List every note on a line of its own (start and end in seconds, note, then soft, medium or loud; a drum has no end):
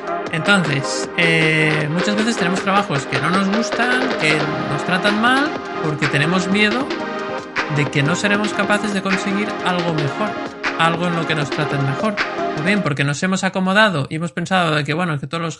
0.00 0.48 G#3 medium
0.00 0.48 C4 medium
0.00 0.48 D#4 medium
0.00 0.48 G4 loud
0.00 riser medium
0.07 0.34 F3 medium
0.07 0.34 F4 medium
0.07 0.34 G4 medium
0.07 0.34 G#4 medium
0.07 0.34 D#5 loud
0.07 0.19 F5 medium
0.07 closed hi-hat medium
0.26 kick medium
0.26 closed hi-hat medium
0.36 0.45 F3 medium
0.36 0.45 F4 medium
0.36 0.45 G4 medium
0.36 0.45 G#4 medium
0.36 0.42 D#5 medium
0.36 0.45 D#5 loud
0.46 0.52 D#5 medium
0.46 snare medium
0.46 closed hi-hat soft
0.51 closed hi-hat medium
0.56 0.63 G#3 medium
0.56 0.63 D#4 medium
0.56 0.63 G4 medium
0.56 0.63 A#4 medium
0.56 0.63 C5 medium
0.64 0.82 G#3 medium
0.64 0.91 A#3 medium
0.64 0.92 C4 medium
0.64 0.82 D#4 medium
0.64 0.92 D#4 medium
0.64 0.82 G4 medium
0.64 0.92 G4 loud
0.64 0.82 A#4 medium
0.64 kick medium
0.64 snare medium
0.64 closed hi-hat medium
0.84 1.11 G#3 medium
0.84 1.11 D#4 medium
0.84 1.11 G4 medium
0.84 1.11 A#4 medium
0.84 0.95 C5 medium
0.84 1.11 D#5 loud
0.84 closed hi-hat medium
0.92 2.16 A#3 medium
0.92 2.16 C4 medium
0.92 2.17 D#4 medium
0.92 2.18 G4 medium
1.03 kick medium
1.03 closed hi-hat medium
1.13 1.22 G#3 medium
1.13 1.22 D#4 medium
1.13 1.22 G4 medium
1.13 1.22 A#4 medium
1.13 1.22 C5 medium
1.23 1.40 G#4 medium
1.23 snare medium
1.23 closed hi-hat medium
1.42 1.59 G#3 medium
1.42 1.59 D#4 medium
1.42 1.59 G4 medium
1.42 1.59 A#4 medium
1.42 1.53 A#4 medium
1.42 1.59 C5 medium
1.42 kick medium
1.42 snare medium
1.42 closed hi-hat medium
1.61 1.88 G#3 medium
1.61 1.88 D#4 medium
1.61 1.88 G4 medium
1.61 1.88 A#4 medium
1.61 1.88 C5 loud
1.61 closed hi-hat medium
1.71 snare medium
1.80 kick medium
1.80 closed hi-hat medium
1.90 1.99 G#3 medium
1.90 1.99 D#4 medium
1.90 1.99 G4 medium
1.90 1.99 A#4 medium
1.90 1.99 C5 loud
2.00 2.19 C5 medium
2.00 snare medium
2.00 closed hi-hat soft
2.05 closed hi-hat medium
2.10 2.17 G#3 medium
2.10 2.17 D#4 medium
2.10 2.17 G4 medium
2.10 2.17 A#4 medium
2.10 2.17 C5 medium
2.18 2.36 F3 medium
2.18 2.45 G#3 medium
2.18 2.45 C4 medium
2.18 2.46 D#4 medium
2.18 2.36 F4 medium
2.18 2.46 G4 medium
2.18 2.36 G#4 medium
2.18 2.36 D#5 medium
2.18 kick medium
2.18 snare medium
2.18 closed hi-hat medium
2.38 2.65 F3 medium
2.38 2.65 F4 medium
2.38 2.65 G4 medium
2.38 2.65 G#4 medium
2.38 2.65 F5 medium
2.38 snare medium
2.38 closed hi-hat medium
2.46 2.93 G#3 medium
2.46 2.94 C4 medium
2.46 2.95 D#4 medium
2.46 2.95 G4 medium
2.57 kick medium
2.57 snare medium
2.57 closed hi-hat medium
2.67 2.76 F3 medium
2.67 2.76 F4 medium
2.67 2.76 G4 medium
2.67 2.76 G#4 medium
2.67 2.76 D#5 medium
2.77 2.94 D#5 medium
2.77 snare medium
2.77 closed hi-hat medium
2.95 3.13 F3 medium
2.95 3.22 G#3 medium
2.95 3.22 C4 medium
2.95 3.23 D#4 medium
2.95 3.13 F4 medium
2.95 3.13 G4 medium
2.95 3.23 G4 loud
2.95 3.13 G#4 medium
2.95 3.13 D#5 medium
2.95 kick medium
2.95 snare medium
2.95 closed hi-hat medium
3.15 3.42 F3 medium
3.15 3.42 F4 medium
3.15 3.42 G4 medium
3.15 3.42 G#4 medium
3.15 3.42 F5 loud
3.15 snare medium
3.15 closed hi-hat medium
3.23 3.70 G#3 medium
3.23 3.71 C4 medium
3.23 3.72 D#4 medium
3.27 3.72 G4 medium
3.34 kick loud
3.34 snare medium
3.34 closed hi-hat medium
3.44 3.53 F3 medium
3.44 3.53 F4 medium
3.44 3.53 G4 medium
3.44 3.53 G#4 medium
3.44 3.53 D#5 medium
3.54 3.71 D#5 medium
3.54 snare medium
3.54 closed hi-hat soft
3.59 closed hi-hat medium
3.72 3.90 F3 medium
3.72 3.98 G#3 medium
3.72 3.99 C4 medium
3.72 4.00 D#4 medium
3.72 3.90 F4 medium
3.72 3.90 G4 medium
3.72 4.00 G4 loud
3.72 3.90 G#4 medium
3.72 4.02 D#5 medium
3.72 3.90 D#5 medium
3.72 kick medium
3.72 snare medium
3.72 closed hi-hat medium
3.83 snare medium
3.92 4.10 F3 medium
3.92 4.10 F4 medium
3.92 4.10 G4 medium
3.92 4.10 G#4 medium
3.92 4.10 F5 loud
3.92 snare medium
3.92 closed hi-hat medium
4.00 4.09 G#3 medium
4.00 4.09 C4 medium
4.00 4.10 D#4 medium
4.00 snare medium
4.04 4.11 G4 medium
4.10 4.28 F3 medium
4.10 4.37 G#3 loud
4.10 4.38 C4 medium
4.10 4.38 D#4 medium
4.10 4.28 F4 medium
4.10 4.28 G4 medium
4.10 4.38 G4 loud
4.10 4.28 G#4 medium
4.10 4.40 D#5 medium
4.10 kick medium
4.10 snare loud
4.10 closed hi-hat medium
4.21 snare medium
4.30 4.48 F3 medium
4.30 4.48 F4 medium
4.30 4.48 G4 medium
4.30 4.48 G#4 medium
4.30 4.48 F5 loud
4.30 snare loud
4.30 closed hi-hat medium
4.38 4.47 G#3 medium
4.38 4.48 C4 medium
4.38 4.49 D#4 medium
4.38 4.49 G4 medium
4.38 snare medium
4.50 4.67 F3 medium
4.50 4.67 F4 medium
4.50 4.67 G4 medium
4.50 4.67 G#4 medium
4.50 4.67 D#5 loud
4.50 swell medium
4.69 4.86 F3 medium
4.69 4.86 F4 medium
4.69 4.86 G4 medium
4.69 4.86 G#4 medium
4.69 4.86 D#5 loud
4.88 5.05 F3 medium
4.88 5.05 F4 medium
4.88 5.05 G4 medium
4.88 5.05 G#4 medium
4.88 5.05 D#5 loud
4.88 high tom medium
4.98 high tom medium
5.07 5.24 F3 medium
5.07 5.24 F4 medium
5.07 5.24 G4 medium
5.07 5.24 G#4 medium
5.07 5.24 D#5 loud
5.07 snare medium
5.17 mid tom medium
5.26 5.44 F1 loud
5.26 5.44 F3 medium
5.26 5.52 G#3 loud
5.26 5.53 C4 medium
5.26 5.53 D#4 medium
5.26 5.44 G4 medium
5.26 5.54 G4 loud
5.26 5.44 G#4 medium
5.26 5.44 D#5 loud
5.26 kick loud
5.26 closed hi-hat medium
5.26 crash loud
5.26 impact medium
5.37 snare medium
5.46 5.73 F1 medium
5.46 5.73 F3 medium
5.46 5.73 F4 medium
5.46 5.73 G4 medium
5.46 5.73 G#4 medium
5.46 5.73 F5 loud
5.46 closed hi-hat medium
5.54 6.20 G#3 medium
5.54 6.21 C4 medium
5.54 6.21 D#4 medium
5.54 kick loud
5.58 6.22 G4 medium
5.65 closed hi-hat medium
5.75 5.82 F1 loud
5.75 5.84 F3 medium
5.75 5.84 F4 medium
5.75 5.84 G4 medium
5.75 5.84 G#4 medium
5.75 5.84 D#5 medium
5.84 kick medium
5.84 open hi-hat loud
5.89 closed hi-hat medium
6.04 6.24 F1 medium
6.04 6.21 F3 medium
6.04 6.21 F4 medium
6.04 6.21 G4 medium
6.04 6.21 G#4 medium
6.04 6.21 D#5 medium
6.04 clap loud
6.04 closed hi-hat medium
6.22 6.50 F2 loud
6.22 6.50 F3 medium
6.22 6.60 G#3 medium
6.22 6.60 C4 medium
6.22 6.60 D#4 medium
6.22 6.50 F4 medium
6.22 6.50 G4 medium
6.22 6.61 G4 loud
6.22 6.50 G#4 medium
6.22 6.50 D#5 loud
6.22 closed hi-hat medium
6.42 closed hi-hat medium
6.52 6.69 F2 medium
6.52 6.60 F3 loud
6.52 6.60 F4 medium
6.52 6.60 G4 medium
6.52 6.60 G#4 medium
6.52 6.60 D#5 loud
6.52 closed hi-hat medium
6.61 closed hi-hat medium
6.71 6.79 G#1 medium
6.71 6.78 G#3 medium
6.71 6.78 D#4 medium
6.71 6.78 G4 medium
6.71 6.78 A#4 medium
6.71 6.78 C5 medium
6.71 snare medium
6.80 6.98 G#1 loud
6.80 6.98 G#3 medium
6.80 7.06 A#3 medium
6.80 7.07 C4 medium
6.80 7.07 D#4 medium
6.80 6.98 G4 medium
6.80 7.08 G4 loud
6.80 6.98 A#4 medium
6.80 6.98 C5 loud
6.80 kick loud
6.80 closed hi-hat medium
6.90 snare medium
7.00 7.27 G#1 loud
7.00 7.26 G#3 medium
7.00 7.26 D#4 medium
7.00 7.27 G4 medium
7.00 7.26 A#4 medium
7.00 7.27 D#5 loud
7.00 closed hi-hat medium
7.07 7.74 A#3 medium
7.07 7.74 C4 medium
7.07 7.75 D#4 medium
7.12 7.76 G4 medium
7.19 closed hi-hat medium
7.29 7.36 G#1 loud
7.29 7.38 G#3 medium
7.29 7.38 D#4 medium
7.29 7.38 G4 medium
7.29 7.38 A#4 medium
7.29 7.38 C5 medium
7.38 kick medium
7.38 open hi-hat medium
7.43 closed hi-hat medium
7.57 7.75 G#1 medium
7.57 7.75 G#3 medium
7.57 7.75 D#4 medium
7.57 7.75 G4 medium
7.57 7.74 A#4 medium
7.57 7.75 C5 medium
7.57 clap loud
7.57 closed hi-hat medium
7.75 8.04 G#1 loud
7.75 8.03 G#3 medium
7.75 8.31 A#3 medium
7.75 8.32 C4 medium
7.75 8.03 D#4 medium
7.75 8.32 D#4 medium
7.75 8.03 G4 medium
7.75 8.33 G4 loud
7.75 8.03 A#4 medium
7.75 8.03 C5 loud
7.75 closed hi-hat medium
7.86 kick loud
7.96 closed hi-hat medium
8.06 8.26 G#2 medium
8.06 8.15 G#3 loud
8.06 8.15 D#4 medium
8.06 8.15 G4 medium
8.06 8.15 A#4 medium
8.06 8.15 C5 loud
8.06 closed hi-hat medium
8.15 closed hi-hat medium
8.25 8.32 G#1 loud
8.25 8.32 G#3 medium
8.25 8.32 D#4 medium
8.25 8.32 G4 medium
8.25 8.32 A#4 medium
8.25 8.32 C5 medium
8.33 8.52 F1 loud
8.33 8.51 F3 medium
8.33 8.60 G#3 loud
8.33 8.61 C4 medium
8.33 8.61 D#4 medium
8.33 8.51 F4 medium
8.33 8.51 G4 medium
8.33 8.61 G4 loud
8.33 8.51 G#4 medium
8.33 kick loud
8.33 closed hi-hat medium
8.44 snare medium
8.53 8.80 F1 loud
8.53 8.80 F3 medium
8.53 8.80 F4 medium
8.53 8.80 G4 medium
8.53 8.80 G#4 medium
8.53 8.80 F5 loud
8.53 closed hi-hat medium
8.61 9.27 G#3 medium
8.61 9.28 C4 medium
8.61 9.29 D#4 medium
8.61 kick loud
8.65 9.30 G4 medium
8.73 closed hi-hat medium
8.83 8.90 F1 loud
8.83 8.92 F3 medium
8.83 8.92 F4 medium
8.83 8.92 G4 medium
8.83 8.92 G#4 medium
8.83 8.92 D#5 medium
8.92 kick medium
8.92 open hi-hat medium
8.97 closed hi-hat medium
9.11 9.29 F1 loud
9.11 9.28 F3 medium
9.11 9.28 F4 medium
9.11 9.28 G4 medium
9.11 9.28 G#4 medium
9.11 9.28 D#5 medium
9.11 clap loud
9.11 closed hi-hat medium
9.29 9.57 F1 loud
9.29 9.57 F3 medium
9.29 9.85 G#3 medium
9.29 9.86 C4 medium
9.29 9.86 D#4 medium
9.29 9.57 F4 medium
9.29 9.57 G4 medium
9.29 9.57 G#4 medium
9.29 9.57 D#5 loud
9.29 closed hi-hat medium
9.33 9.87 G4 loud
9.50 closed hi-hat medium
9.59 9.77 F1 loud
9.59 9.69 F3 loud
9.59 9.68 F4 medium
9.59 9.68 G4 medium
9.59 9.68 G#4 medium
9.59 9.69 D#5 loud
9.59 closed hi-hat medium
9.69 closed hi-hat medium
9.79 9.86 F1 loud
9.79 9.86 F3 medium
9.79 9.86 F4 medium
9.79 9.86 G4 medium
9.79 9.86 G#4 medium
9.79 9.86 D#5 medium
9.79 snare medium
9.87 10.06 D#1 loud
9.87 10.05 D#3 medium
9.87 10.14 A#3 loud
9.87 10.15 C#4 medium
9.87 10.05 C#4 medium
9.87 10.05 F4 medium
9.87 10.15 F4 medium
9.87 10.05 G#4 medium
9.87 10.15 G#4 loud
9.87 10.05 D#5 loud
9.87 kick loud
9.87 closed hi-hat medium
9.98 snare medium
10.07 10.34 D#1 medium
10.07 10.34 D#3 medium
10.07 10.34 C#4 medium
10.07 10.34 F4 medium
10.07 10.34 G#4 medium
10.07 10.34 F5 loud
10.07 closed hi-hat medium
10.15 10.81 A#3 medium
10.15 10.82 C#4 medium
10.15 10.83 F4 medium
10.15 10.83 G#4 medium
10.27 closed hi-hat medium
10.36 10.43 D#1 loud
10.36 10.45 D#3 medium
10.36 10.45 C#4 medium
10.36 10.45 F4 medium
10.36 10.45 G#4 medium
10.36 10.45 D#5 medium
10.46 kick medium
10.46 open hi-hat medium
10.51 closed hi-hat medium
10.65 10.80 D#1 medium
10.65 10.82 D#3 medium
10.65 10.82 C#4 medium
10.65 10.82 F4 medium
10.65 10.82 G#4 medium
10.65 10.82 D#5 medium
10.65 clap loud
10.65 closed hi-hat medium
10.82 11.39 A#3 medium
10.82 11.39 C#4 medium
10.82 11.40 F4 medium
10.82 closed hi-hat medium
10.86 11.41 G#4 medium
10.94 kick loud
11.03 11.12 D#1 loud
11.03 11.11 D#3 medium
11.03 11.11 C#4 medium
11.03 11.11 F4 medium
11.03 11.11 G#4 medium
11.03 11.11 G5 loud
11.03 closed hi-hat medium
11.13 11.40 D#1 loud
11.13 11.40 D#3 medium
11.13 11.40 C#4 medium
11.13 11.40 F4 medium
11.13 11.40 G#4 medium
11.13 11.40 F5 medium
11.13 closed hi-hat medium
11.23 closed hi-hat medium
11.41 11.59 F1 loud
11.41 11.59 F3 medium
11.41 11.68 G#3 medium
11.41 11.69 C4 medium
11.41 11.69 D#4 medium
11.41 11.59 F4 medium
11.41 11.59 G4 medium
11.41 11.69 G4 loud
11.41 11.59 G#4 medium
11.41 11.59 D#5 medium
11.41 kick loud
11.41 closed hi-hat medium
11.52 snare medium
11.61 11.88 F1 medium
11.61 11.88 F3 medium
11.61 11.88 F4 medium
11.61 11.88 G4 medium
11.61 11.88 G#4 medium
11.61 11.88 F5 loud
11.61 closed hi-hat medium
11.69 12.35 G#3 medium
11.69 12.36 C4 medium
11.69 12.37 D#4 medium
11.69 kick loud
11.73 12.37 G4 medium
11.81 closed hi-hat medium
11.90 11.97 F1 loud
11.90 11.99 F3 medium
11.90 11.99 F4 medium
11.90 11.99 G4 medium
11.90 11.99 G#4 medium
11.90 11.99 D#5 medium
12.00 12.29 D#5 medium
12.00 kick medium
12.00 open hi-hat medium
12.05 closed hi-hat medium
12.19 12.36 F1 medium
12.19 12.36 F3 medium
12.19 12.36 F4 medium
12.19 12.36 G4 medium
12.19 12.36 G#4 medium
12.19 12.36 D#5 medium
12.19 clap loud
12.19 closed hi-hat medium
12.37 12.65 F1 loud
12.37 12.65 F3 medium
12.37 12.75 G#3 medium
12.37 12.75 C4 medium
12.37 12.76 D#4 medium
12.37 12.65 F4 medium
12.37 12.65 G4 medium
12.37 12.76 G4 loud
12.37 12.65 G#4 medium
12.37 12.65 D#5 loud
12.37 12.49 F5 medium
12.37 closed hi-hat medium
12.57 closed hi-hat medium
12.67 12.84 F1 loud
12.67 12.76 F3 medium
12.67 12.76 F4 medium
12.67 12.76 G4 medium
12.67 12.76 G#4 medium
12.67 12.73 D#5 medium
12.67 12.76 D#5 loud
12.67 closed hi-hat medium
12.76 12.83 D#5 medium
12.76 closed hi-hat medium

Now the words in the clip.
Entonces, eh, muchas veces tenemos trabajos que no nos gustan, que nos tratan mal, porque tenemos miedo de que no seremos capaces de conseguir algo mejor, algo en lo que nos traten mejor o bien porque nos hemos acomodado y hemos pensado de que, bueno, que todos los